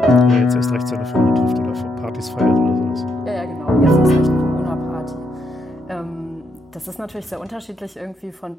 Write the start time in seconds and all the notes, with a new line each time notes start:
0.03 D#5
0.08 B2
1.14 F#3 B3 D#4
2.40 F#3 B3 D#4
3.68 B1
3.75 F#2
3.83 D#3 B4
3.90 F#3
3.97 B3
4.05 F#4